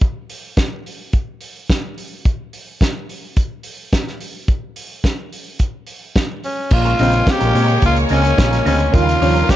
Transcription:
0.01 kick loud
0.01 closed hi-hat medium
0.30 open hi-hat medium
0.57 kick loud
0.57 snare medium
0.57 closed hi-hat medium
0.86 open hi-hat medium
1.13 kick loud
1.13 closed hi-hat medium
1.41 open hi-hat medium
1.70 kick loud
1.70 snare loud
1.70 closed hi-hat medium
1.98 open hi-hat medium
2.25 kick loud
2.25 closed hi-hat medium
2.53 open hi-hat medium
2.81 kick loud
2.81 snare medium
2.81 closed hi-hat soft
3.09 open hi-hat medium
3.37 kick loud
3.37 closed hi-hat medium
3.63 open hi-hat medium
3.93 kick loud
3.93 snare loud
3.93 closed hi-hat medium
4.07 snare soft
4.21 open hi-hat medium
4.48 kick loud
4.48 closed hi-hat medium
4.76 open hi-hat medium
5.04 kick loud
5.04 snare medium
5.04 closed hi-hat medium
5.33 open hi-hat medium
5.59 kick medium
5.59 closed hi-hat medium
5.87 open hi-hat medium
6.16 kick loud
6.16 snare loud
6.16 closed hi-hat medium
6.44 6.74 C#4 medium
6.44 open hi-hat medium
6.71 6.93 A#1 loud
6.71 6.85 A#2 medium
6.71 9.55 C#3 medium
6.71 8.90 G#3 medium
6.71 8.92 G#3 medium
6.71 8.92 A#3 medium
6.71 8.90 A#3 medium
6.71 9.55 F4 medium
6.71 7.33 F4 loud
6.71 8.90 C#5 medium
6.71 muted clean electric guitar stroke soft
6.71 kick loud
6.71 crash loud
6.85 6.97 G#3 medium
6.85 6.98 C#4 medium
6.85 6.98 F4 medium
6.85 6.99 A#4 medium
6.85 closed hi-hat soft
6.98 7.21 A#1 loud
6.98 7.13 C#3 loud
6.98 7.10 G#3 medium
6.98 7.13 G#3 medium
6.98 7.13 C4 loud
6.98 7.10 C#4 medium
6.98 7.10 F4 medium
6.98 7.11 A#4 medium
6.98 open hi-hat medium
7.14 7.19 G#3 soft
7.14 7.19 C4 soft
7.14 closed hi-hat medium
7.27 7.40 G#3 medium
7.27 7.41 C4 medium
7.27 muted clean electric guitar stroke soft
7.27 kick loud
7.27 snare loud
7.27 closed hi-hat medium
7.31 7.85 G4 loud
7.40 7.52 A#1 loud
7.40 7.55 A#2 medium
7.40 7.53 G#3 medium
7.40 7.53 C#4 medium
7.40 7.54 F4 medium
7.40 7.54 A#4 medium
7.40 closed hi-hat medium
7.54 7.76 A#2 loud
7.54 7.66 G#3 medium
7.54 7.68 G#3 medium
7.54 7.68 C4 medium
7.54 7.66 C#4 medium
7.54 7.66 F4 medium
7.54 7.66 A#4 medium
7.54 open hi-hat medium
7.68 closed hi-hat medium
7.82 8.04 C#2 loud
7.82 7.96 A#2 medium
7.82 7.97 F4 medium
7.82 kick loud
7.82 closed hi-hat medium
7.96 muted clean electric guitar stroke medium
7.96 closed hi-hat medium
8.09 8.32 C#2 loud
8.09 8.23 C#3 medium
8.09 8.24 G#3 loud
8.09 8.23 G#3 medium
8.09 8.23 C4 medium
8.09 8.23 C#4 medium
8.09 8.63 C#4 loud
8.09 8.23 F4 loud
8.09 8.22 A#4 loud
8.09 open hi-hat medium
8.24 8.30 G#3 soft
8.24 8.30 C4 soft
8.24 muted clean electric guitar stroke medium
8.24 closed hi-hat medium
8.38 8.60 A#1 medium
8.38 8.44 G#3 soft
8.38 8.44 C4 soft
8.38 muted clean electric guitar stroke medium
8.38 kick loud
8.38 snare loud
8.38 closed hi-hat medium
8.51 8.65 A#2 medium
8.51 8.63 G#3 medium
8.51 8.63 C#4 medium
8.51 8.63 F4 medium
8.51 8.63 A#4 medium
8.51 snare soft
8.51 closed hi-hat medium
8.65 8.87 D2 loud
8.65 8.79 C#3 medium
8.65 8.80 G#3 medium
8.65 8.79 G#3 medium
8.65 8.79 C4 medium
8.65 8.77 C#4 loud
8.65 8.96 C#4 medium
8.65 8.77 F4 loud
8.65 8.77 A#4 loud
8.65 open hi-hat medium
8.78 muted clean electric guitar stroke soft
8.78 closed hi-hat soft
8.92 9.15 D#2 loud
8.92 9.07 D#3 medium
8.92 9.07 G3 medium
8.92 9.55 G3 medium
8.92 9.05 C#4 loud
8.92 9.55 C#4 medium
8.92 9.55 D#4 medium
8.92 9.05 F4 loud
8.92 9.52 F4 loud
8.92 9.04 A#4 loud
8.92 9.55 A#4 medium
8.92 9.55 F5 medium
8.92 kick loud
8.92 closed hi-hat medium
9.06 muted clean electric guitar stroke medium
9.06 closed hi-hat medium
9.20 9.42 D#2 loud
9.20 9.34 F3 loud
9.20 9.35 G3 medium
9.20 9.35 C#4 loud
9.20 muted clean electric guitar stroke medium
9.20 open hi-hat medium
9.34 9.47 G3 medium
9.34 9.42 G3 soft
9.34 9.46 C#4 medium
9.34 9.42 C#4 soft
9.34 9.46 F4 medium
9.34 9.46 A#4 medium
9.34 closed hi-hat soft
9.49 9.55 G3 medium
9.49 9.55 C#4 medium
9.49 9.55 G4 loud
9.49 kick loud
9.49 snare loud
9.49 closed hi-hat medium

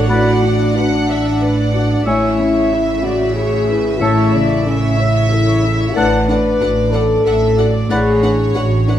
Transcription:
0.00 2.02 A1 medium
0.00 0.10 A2 medium
0.00 2.02 A2 medium
0.00 0.12 D4 medium
0.00 2.02 D4 medium
0.00 0.12 F#4 medium
0.00 0.12 B4 medium
0.00 0.11 D5 medium
0.00 2.02 F#5 medium
0.08 2.02 A2 medium
0.08 0.73 F#4 medium
0.08 0.25 B4 medium
0.08 0.75 D5 medium
0.08 0.33 D5 medium
0.08 0.32 F#5 medium
0.08 0.40 B5 medium
0.26 0.43 D5 medium
0.43 0.95 D4 soft
0.43 0.59 F#5 medium
0.59 0.75 D5 medium
0.75 1.72 D4 medium
0.75 1.28 F#4 soft
0.75 0.92 B4 medium
0.75 1.09 F#5 medium
0.92 1.08 D5 medium
1.08 1.61 D5 medium
1.08 1.41 E5 medium
1.08 1.25 F#5 medium
1.24 1.41 D5 medium
1.41 1.57 B4 medium
1.41 1.93 B4 medium
1.41 2.06 D5 medium
1.58 1.74 D5 medium
1.73 2.05 D4 medium
1.73 2.06 F#4 soft
1.73 1.90 F#5 medium
1.90 2.06 D5 medium
2.05 5.92 A1 medium
2.05 5.92 A2 medium
2.05 3.96 A2 medium
2.05 5.92 C#3 medium
2.05 2.21 G#3 medium
2.05 3.01 E4 loud
2.05 2.71 C#5 medium
2.05 2.29 C#5 medium
2.05 2.28 E5 medium
2.05 5.97 E5 medium
2.05 2.36 G#5 medium
2.23 2.39 C#4 medium
2.38 2.91 C#4 medium
2.38 2.55 E4 medium
2.55 2.71 G#4 medium
2.71 2.87 E4 medium
2.71 3.23 E4 soft
2.71 3.03 E5 medium
2.87 3.03 C#4 medium
3.02 3.20 G#3 medium
3.02 3.35 F#4 medium
3.02 3.36 D5 medium
3.02 3.55 E5 medium
3.20 3.36 C#4 medium
3.35 3.52 E4 medium
3.35 3.99 G#4 medium
3.35 3.88 G#4 medium
3.35 3.67 C#5 medium
3.52 3.68 G#4 medium
3.67 3.84 E4 medium
3.67 4.01 E4 medium
3.67 4.01 B4 medium
3.83 4.00 C#4 medium
4.00 4.93 A2 medium
4.00 5.93 A2 medium
4.00 4.65 E4 loud
4.00 4.15 A4 medium
4.00 4.23 C#5 medium
4.00 4.33 C#5 medium
4.00 4.23 E5 medium
4.00 4.31 A5 medium
4.16 4.33 C#5 medium
4.32 4.86 C#3 medium
4.32 4.65 D5 medium
4.32 4.48 E5 medium
4.48 4.64 C#5 medium
4.64 4.98 C#4 medium
4.64 5.18 E4 medium
4.64 4.81 A4 medium
4.64 5.97 E5 medium
4.80 4.97 C#5 medium
4.97 5.28 E4 medium
4.97 5.51 C#5 medium
4.97 5.13 E5 medium
5.13 5.30 C#5 medium
5.29 5.95 E4 medium
5.29 5.46 A4 medium
5.29 5.84 A4 medium
5.46 5.63 C#5 medium
5.63 5.97 E4 medium
5.63 5.80 E5 medium
5.80 5.96 C#5 medium
5.96 6.53 A1 medium
5.96 6.53 A2 medium
5.96 7.87 A2 medium
5.96 6.04 D4 medium
5.96 6.04 A4 medium
5.96 6.93 B4 loud
5.96 6.19 D5 medium
5.96 6.28 F#5 medium
5.96 6.05 F#5 medium
5.96 6.19 F#5 medium
5.96 6.26 A5 medium
6.28 6.80 D4 medium
6.28 6.37 D4 medium
6.28 6.37 A4 medium
6.28 7.24 D5 medium
6.28 6.38 F#5 medium
6.60 7.18 A1 medium
6.60 7.18 A2 medium
6.60 6.68 D4 medium
6.60 7.12 F#4 soft
6.60 6.68 A4 medium
6.60 6.69 F#5 medium
6.91 7.01 D4 medium
6.91 7.73 A4 loud
6.91 7.01 A4 medium
6.91 7.45 D5 medium
6.91 7.02 F#5 medium
7.25 7.82 A1 medium
7.25 7.83 A2 medium
7.25 7.34 D4 medium
7.25 7.77 A4 medium
7.25 7.34 A4 medium
7.25 7.58 E5 medium
7.25 7.35 F#5 medium
7.57 7.66 D4 medium
7.57 7.90 F#4 medium
7.57 7.66 A4 medium
7.57 7.91 D5 medium
7.57 7.66 F#5 medium
7.89 8.48 A1 medium
7.89 8.53 A2 medium
7.89 8.48 A2 medium
7.89 7.98 D4 medium
7.89 8.54 G#4 loud
7.89 7.98 B4 medium
7.89 8.99 C#5 medium
7.89 8.13 D5 medium
7.89 8.13 F#5 medium
7.89 7.99 F#5 medium
7.89 8.21 B5 medium
8.22 8.75 D4 medium
8.22 8.31 D4 medium
8.22 8.31 B4 medium
8.22 8.31 F#5 medium
8.54 8.99 A1 medium
8.54 8.99 A2 medium
8.54 8.63 D4 medium
8.54 8.99 F#4 soft
8.54 8.89 F#4 medium
8.54 8.63 B4 soft
8.54 8.64 F#5 medium
8.87 8.99 D4 medium
8.87 8.96 D4 medium
8.87 8.96 B4 medium
8.87 8.97 F#5 medium

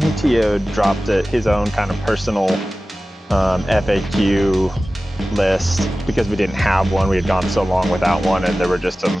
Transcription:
0.01 2.26 G1 loud
0.01 snare loud
0.01 ride medium
0.25 snare soft
0.42 ride medium
0.67 snare soft
0.83 snare loud
0.83 ride medium
1.25 ride medium
1.47 kick loud
1.66 ride medium
1.90 snare soft
2.07 ride medium
2.48 snare loud
2.48 ride medium
2.71 ride soft
2.90 ride medium
3.31 5.54 F1 loud
3.31 kick loud
3.31 ride medium
3.72 kick medium
3.72 ride medium
3.96 snare medium
4.12 snare loud
4.12 ride medium
4.37 snare soft
4.54 ride medium
4.77 kick loud
4.95 ride medium
5.19 snare medium
5.36 ride medium
5.59 6.20 F1 loud
5.77 snare loud
5.77 ride medium
6.00 ride soft
6.18 6.55 C2 medium
6.18 ride medium
6.59 8.83 F1 loud
6.59 kick loud
6.59 ride medium
6.83 snare medium
7.00 kick medium
7.00 ride medium
7.25 snare soft
7.42 snare loud
7.42 ride medium
7.82 snare loud
7.82 ride medium
8.05 snare loud
8.05 ride medium
8.23 snare loud
8.23 ride medium
8.46 snare loud
8.46 ride medium
8.64 ride medium
9.05 snare loud
9.05 ride medium

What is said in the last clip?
he TO'd dropped it, his own kind of personal um, FAQ list because we didn't have one. We had gone so long without one, and there were just some